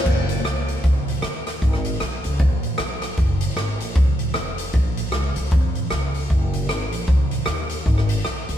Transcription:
0.06 upright bass F#1, kick, crash
0.29 closed hi-hat
0.45 upright bass C#2, cross-stick, closed hi-hat
0.68 closed hi-hat
0.84 upright bass C#2, kick, closed hi-hat
1.08 closed hi-hat
1.22 upright bass D#2, cross-stick, closed hi-hat
1.47 cross-stick, closed hi-hat
1.62 upright bass G#1, kick, closed hi-hat
1.73 cross-stick
1.85 closed hi-hat
2.00 upright bass B1, cross-stick, closed hi-hat
2.24 upright bass C#2, closed hi-hat
2.39 upright bass D#2, kick, closed hi-hat
2.63 closed hi-hat
2.78 upright bass B1, cross-stick, closed hi-hat
3.02 cross-stick, closed hi-hat
3.17 upright bass F#1, kick, closed hi-hat
3.41 closed hi-hat
3.56 upright bass G#1, cross-stick, closed hi-hat
3.80 upright bass A#1, closed hi-hat
3.95 upright bass C#2, kick, closed hi-hat
4.19 closed hi-hat
4.34 upright bass F1, cross-stick, closed hi-hat
4.58 closed hi-hat
4.73 upright bass A#1, kick, closed hi-hat
4.97 closed hi-hat
5.12 upright bass C#2, cross-stick, closed hi-hat
5.36 upright bass C#2, closed hi-hat
5.51 upright bass F2, kick, closed hi-hat
5.75 closed hi-hat
5.90 upright bass C#2, cross-stick, closed hi-hat
6.14 open hi-hat
6.30 upright bass F#1, kick, closed hi-hat
6.53 closed hi-hat
6.69 upright bass G#1, cross-stick, closed hi-hat
6.92 upright bass A#1, closed hi-hat
7.07 upright bass C#2, kick, closed hi-hat
7.31 closed hi-hat
7.46 upright bass D#2, cross-stick, closed hi-hat
7.69 closed hi-hat
7.86 upright bass G#1, kick, closed hi-hat
7.98 cross-stick
8.09 closed hi-hat
8.25 upright bass B1, cross-stick, closed hi-hat
8.49 upright bass C#2, closed hi-hat

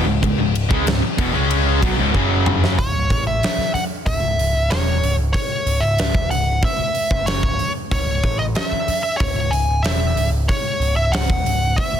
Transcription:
0.06 picked electric bass C#1, distorted electric guitar C#2 G#2
0.23 picked electric bass C#1, distorted electric guitar C#2 G#2, kick, ride
0.38 picked electric bass C#1, distorted electric guitar C#2 G#2
0.56 ride
0.69 picked electric bass C#2, distorted electric guitar C#3 G#3, kick
0.86 picked electric bass C#1, distorted electric guitar C#2 G#2, snare, ride
1.01 muted overdriven electric guitar stroke, muted picked electric bass stroke, muted distorted electric guitar stroke
1.18 picked electric bass E1, distorted electric guitar E2 B2, kick, ride
1.33 picked electric bass C#2, distorted electric guitar C#3 G#3 C#4
1.51 ride
1.81 picked electric bass B1, distorted electric guitar B2 F#3, kick, ride
1.98 picked electric bass C#1, distorted electric guitar C#2 G#2
2.14 picked electric bass F#1, distorted electric guitar F#2 C#3 F#3, kick
2.46 mid tom
2.64 snare
2.79 picked electric bass C#1, lead electric guitar C#5, kick, open hi-hat
2.94 picked electric bass C#1
3.10 picked electric bass A1, kick, open hi-hat
3.27 lead electric guitar E5
3.43 muted picked electric bass stroke, snare, open hi-hat
3.58 muted picked electric bass stroke, snare
3.74 lead electric guitar F#5, muted picked electric bass stroke, open hi-hat
4.06 picked electric bass C#1, lead electric guitar E5, kick, open hi-hat
4.23 picked electric bass C#1
4.39 picked electric bass C#1, open hi-hat
4.55 picked electric bass C#1
4.70 picked electric bass E1, lead electric guitar C#5, snare, open hi-hat
5.03 picked electric bass C#1, open hi-hat
5.19 picked electric bass C#1
5.33 lead electric guitar C#5, muted picked electric bass stroke, kick, open hi-hat
5.66 picked electric bass C#1, open hi-hat
5.80 picked electric bass C#1, lead electric guitar E5
5.98 picked electric bass C#1, snare, open hi-hat
6.15 picked electric bass D#1, kick
6.30 picked electric bass C#1, lead electric guitar F#5, open hi-hat
6.63 lead electric guitar E5, kick, open hi-hat
6.79 muted picked electric bass stroke
6.95 open hi-hat
7.11 picked electric bass F#1, kick
7.26 lead electric guitar C#5, snare, open hi-hat
7.43 picked electric bass C#1, kick
7.59 open hi-hat
7.91 picked electric bass C#1, lead electric guitar C#5, kick, open hi-hat
8.07 picked electric bass C#1
8.24 picked electric bass A1, kick, open hi-hat
8.39 lead electric guitar D#5
8.55 lead electric guitar D#5, muted picked electric bass stroke, snare, open hi-hat
8.67 lead electric guitar E5
8.72 muted picked electric bass stroke
8.88 muted picked electric bass stroke, open hi-hat
9.03 lead electric guitar E5
9.17 picked electric bass C#1, lead electric guitar C#5, kick, open hi-hat
9.36 picked electric bass C#1
9.51 picked electric bass C#1, lead electric guitar G#5, open hi-hat
9.69 picked electric bass C#1
9.83 picked electric bass E1, lead electric guitar E5, snare, open hi-hat
10.16 picked electric bass C#1, open hi-hat
10.32 picked electric bass C#1
10.48 lead electric guitar C#5, muted picked electric bass stroke, kick, open hi-hat
10.80 picked electric bass C#1, open hi-hat
10.96 picked electric bass C#1, lead electric guitar E5
11.12 picked electric bass C#1, lead electric guitar F#5, snare, open hi-hat
11.30 picked electric bass D#1, kick
11.45 picked electric bass C#1, open hi-hat
11.76 lead electric guitar E5, kick, open hi-hat
11.94 muted picked electric bass stroke

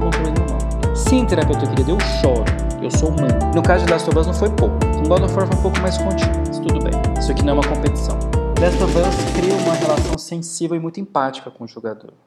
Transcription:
Already playing: 808-style bass A1, tine electric piano C3 G3 A3 E4, french horn section C3 G3 A3 E4
0.01 nylon-string guitar A4
0.13 nylon-string guitar A4, clap, closed hi-hat
0.25 closed hi-hat
0.36 808-style bass A1, nylon-string guitar C5, kick, closed hi-hat
0.48 closed hi-hat
0.60 closed hi-hat
0.71 closed hi-hat
0.83 808-style bass A1, nylon-string guitar A#4, kick, closed hi-hat
1.04 808-style bass A1, tine electric piano C3 G3 A3, french horn section D4, nylon-string guitar A4, kick, closed hi-hat
1.10 tine electric piano C4
1.18 closed hi-hat
1.30 808-style bass A2, closed hi-hat
1.42 808-style bass A2, kick, closed hi-hat
1.53 nylon-string guitar G4, closed hi-hat
1.65 closed hi-hat
1.77 808-style bass A1, kick, open hi-hat
2.00 soft synth lead E5, clap, closed hi-hat
2.12 closed hi-hat
2.24 808-style bass A1, nylon-string guitar E4, kick, closed hi-hat
2.36 closed hi-hat
2.47 808-style bass A1, kick, clap, closed hi-hat
2.59 closed hi-hat
2.71 closed hi-hat
2.91 808-style bass D2, tine electric piano D3 F3 A3, french horn section D3 F3 E4, nylon-string guitar D4, kick, closed hi-hat
2.97 tine electric piano E4
3.06 closed hi-hat
3.17 808-style bass D3, nylon-string guitar E4, soft synth lead D5, closed hi-hat
3.29 808-style bass D2, kick, closed hi-hat
3.41 nylon-string guitar G4, closed hi-hat
3.53 808-style bass A2, closed hi-hat
3.64 808-style bass D2, kick, closed hi-hat
3.76 nylon-string guitar A4
3.88 nylon-string guitar A4, clap, closed hi-hat
4.00 closed hi-hat
4.11 808-style bass D2, nylon-string guitar C5, kick, closed hi-hat
4.23 closed hi-hat
4.35 closed hi-hat
4.46 closed hi-hat
4.58 808-style bass D2, nylon-string guitar A#4, kick, closed hi-hat
4.79 808-style bass D2, tine electric piano D3 F3 A3, french horn section D4, nylon-string guitar A4, kick, closed hi-hat
4.84 tine electric piano E5
4.93 closed hi-hat
5.05 closed hi-hat
5.17 808-style bass A2, kick, closed hi-hat
5.28 nylon-string guitar F4, closed hi-hat
5.40 closed hi-hat
5.52 808-style bass D2, kick, open hi-hat
5.75 soft synth lead E5, clap, closed hi-hat
5.87 closed hi-hat
5.99 nylon-string guitar E4, closed hi-hat
6.11 closed hi-hat
6.21 808-style bass D2, tine electric piano D3 F3 A3 D4, kick, clap, closed hi-hat
6.34 closed hi-hat
6.45 closed hi-hat
6.66 808-style bass A1, tine electric piano C3 G3 A3, french horn section C3 G3 A3 E4, nylon-string guitar A4, kick, closed hi-hat
6.72 tine electric piano E4
6.81 closed hi-hat
6.92 nylon-string guitar E4, soft synth lead F5, closed hi-hat
7.04 808-style bass A1, kick, closed hi-hat
7.16 nylon-string guitar G4, closed hi-hat
7.28 closed hi-hat
7.39 808-style bass A1, kick, closed hi-hat
7.51 nylon-string guitar A4
7.62 nylon-string guitar A4, clap, closed hi-hat
7.75 closed hi-hat
7.86 808-style bass A1, nylon-string guitar C5, kick, closed hi-hat
7.98 closed hi-hat
8.10 closed hi-hat
8.21 closed hi-hat
8.33 808-style bass A1, nylon-string guitar A#4, kick, closed hi-hat
8.54 808-style bass A1, tine electric piano C3 G3 A3, french horn section D4, nylon-string guitar A4, kick, snare, closed hi-hat
8.60 tine electric piano C4
8.64 snare, closed hi-hat
8.72 snare
8.80 snare, closed hi-hat
8.88 snare
8.92 snare, closed hi-hat
9.03 nylon-string guitar G4, snare, closed hi-hat
9.11 808-style bass A2, snare
9.15 snare, closed hi-hat
9.27 808-style bass A1, snare, open hi-hat
9.35 snare
9.43 snare
9.50 soft synth lead E5, snare, closed hi-hat
9.58 snare
9.62 snare, closed hi-hat
9.74 nylon-string guitar E4, snare, closed hi-hat
9.82 snare
9.86 snare, closed hi-hat
9.97 808-style bass A1, kick, snare, closed hi-hat
10.05 snare, closed hi-hat

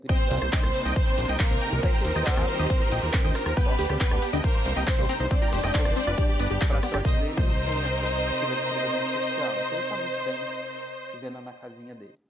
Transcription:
0.09 string section C3 G3 A#3 D4 D#4, violin section C4 C5, supersaw synth D#5 G5, kick, closed hi-hat
0.20 supersaw synth C5, closed hi-hat
0.31 analog synth bass C2, supersaw synth C5, open hi-hat
0.42 analog synth bass C2, supersaw synth C5, cross-stick, closed hi-hat
0.53 violin section C4 C5, supersaw synth D#5 G5, kick, clap, closed hi-hat
0.63 analog synth bass C2, supersaw synth C5, cross-stick, closed hi-hat
0.74 supersaw synth C5, open hi-hat
0.85 analog synth bass C2, supersaw synth D#5 G5, closed hi-hat
0.96 violin section C4 C5, supersaw synth C5, kick, closed hi-hat
1.07 supersaw synth C5, closed hi-hat
1.18 analog synth bass A#1, supersaw synth C5, open hi-hat
1.29 analog synth bass C2, supersaw synth D#5 G5, closed hi-hat
1.40 violin section A#3 A#4, supersaw synth C5, kick, clap, closed hi-hat
1.50 analog synth bass C2, supersaw synth C5, closed hi-hat
1.61 supersaw synth G5 A#5, open hi-hat
1.72 analog synth bass C2, supersaw synth A#4, closed hi-hat
1.83 string section D#3 F4 G4 A#4, violin section C4 C5, supersaw synth A#4, kick, closed hi-hat
1.94 supersaw synth G5 A#5, closed hi-hat
2.05 analog synth bass D#2, supersaw synth A#4, open hi-hat
2.16 analog synth bass D#2, supersaw synth D#5 G5, cross-stick, closed hi-hat
2.26 supersaw synth A#4, kick, clap, closed hi-hat
2.37 analog synth bass D#2, supersaw synth A#4, cross-stick, closed hi-hat
2.48 supersaw synth A#4, open hi-hat
2.59 analog synth bass D#2, supersaw synth G4 D#5, closed hi-hat
2.70 supersaw synth A#4, kick, closed hi-hat
2.81 supersaw synth A#4, closed hi-hat
2.92 analog synth bass A#1, supersaw synth D#5 G5, open hi-hat
3.02 analog synth bass D#2, supersaw synth A#4, closed hi-hat
3.13 supersaw synth A#4, kick, clap, closed hi-hat
3.24 analog synth bass D#2, supersaw synth D#5 G5, closed hi-hat
3.35 supersaw synth A#4, cross-stick, open hi-hat
3.46 analog synth bass D#2, supersaw synth A#4, cross-stick, closed hi-hat
3.57 string section G3 B3 D4, violin section B3 B4, synth arpeggio sound B3, supersaw synth B4 G5, kick, closed hi-hat
3.68 synth arpeggio sound D4, supersaw synth G4, closed hi-hat
3.79 analog synth bass D2, supersaw synth G4, synth arpeggio sound G4, open hi-hat
3.89 analog synth bass D2, supersaw synth G4, cross-stick, closed hi-hat
4.00 violin section B3 B4, supersaw synth B4 G5, synth arpeggio sound B4, kick, clap, closed hi-hat
4.11 analog synth bass D2, supersaw synth G4, cross-stick, closed hi-hat
4.22 synth arpeggio sound B3, supersaw synth G4, open hi-hat
4.33 analog synth bass D2, synth arpeggio sound D4, supersaw synth D#5 G5, closed hi-hat
4.44 string section C3 G3 A#3 D#4, violin section A#3 A#4, synth arpeggio sound D#4, supersaw synth C5, kick, closed hi-hat
4.55 supersaw synth C5, closed hi-hat
4.65 analog synth bass C2, supersaw synth C5, open hi-hat
4.76 analog synth bass C2, synth arpeggio sound G4, supersaw synth D#5 G5, closed hi-hat
4.87 violin section C4 C5, supersaw synth C5, kick, clap, closed hi-hat
4.98 analog synth bass C2, synth arpeggio sound A#3, supersaw synth C5, closed hi-hat
5.09 synth arpeggio sound C4, supersaw synth G5 A#5, open hi-hat
5.20 analog synth bass C2, synth arpeggio sound D#4, supersaw synth C5, closed hi-hat
5.31 string section G#3 F4 G4, synth arpeggio sound C4, violin section D4 D5, supersaw synth C5, kick, closed hi-hat
5.42 synth arpeggio sound F4, supersaw synth G5 A#5, closed hi-hat
5.53 analog synth bass F1, synth arpeggio sound G4, supersaw synth C5, open hi-hat
5.63 analog synth bass F1, supersaw synth D#5 G5, cross-stick, closed hi-hat
5.74 synth arpeggio sound G#4, supersaw synth C5, kick, clap, closed hi-hat
5.85 analog synth bass F1, supersaw synth C5, cross-stick, closed hi-hat
5.96 synth arpeggio sound C4, supersaw synth C5, open hi-hat
6.07 analog synth bass F1, synth arpeggio sound F4, supersaw synth B4 D5, closed hi-hat
6.18 string section B3 D4, synth arpeggio sound G4, supersaw synth G4, kick, closed hi-hat
6.29 supersaw synth G4, closed hi-hat
6.40 analog synth bass G1, synth arpeggio sound B3, supersaw synth B4 D5, open hi-hat
6.50 analog synth bass G1, synth arpeggio sound G4, supersaw synth G4, closed hi-hat
6.61 supersaw synth G4, kick, clap, closed hi-hat
6.72 analog synth bass G2, supersaw synth G4 B4, synth arpeggio sound D5, closed hi-hat
6.83 synth arpeggio sound B3, supersaw synth G4, cross-stick, open hi-hat
6.94 analog synth bass G1, synth arpeggio sound G4, supersaw synth G4, cross-stick, closed hi-hat
7.05 analog synth bass C2, string section C3 C4 D#4 A#4, synth arpeggio sound A#3, supersaw synth C5, violin section D#5, kick
7.37 analog synth bass C2, synth arpeggio sound A#3, supersaw synth C5, violin section D#5, kick

